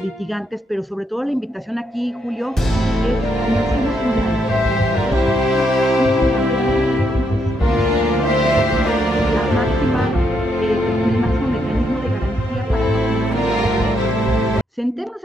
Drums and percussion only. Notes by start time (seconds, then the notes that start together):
2.57 concert bass drum, taiko, crash
2.75 taiko low-mid
3.55 taiko low-mid
3.71 taiko
4.18 taiko
4.49 taiko low-mid
4.65 taiko
4.80 taiko low-mid
4.97 taiko low-mid
5.11 taiko
5.27 taiko low-mid
6.05 taiko low-mid
6.22 taiko
6.68 taiko
6.99 taiko low-mid
7.15 taiko
7.30 taiko low-mid
7.46 taiko low-mid
7.61 taiko
7.77 taiko low-mid
8.57 taiko low-mid
8.73 taiko
9.19 taiko
9.51 taiko low-mid
9.67 taiko
9.83 taiko low-mid
10.00 taiko low-mid
10.15 taiko
10.31 taiko low-mid
11.11 taiko low-mid
11.27 taiko
11.75 taiko
12.07 taiko low-mid
12.22 taiko
12.38 taiko low-mid
12.54 taiko low-mid
12.70 taiko
12.86 taiko low-mid
13.65 taiko low-mid
13.81 taiko
14.27 taiko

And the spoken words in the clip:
litigantes, pero sobre todo la invitación aquí, Julio, es comencemos un diálogo. Esta es una de las grandes reformas del sistema de justicia en México porque es la máxima, eh, el máximo mecanismo de garantía para cuando se nos violan nuestros derechos. Sentémonos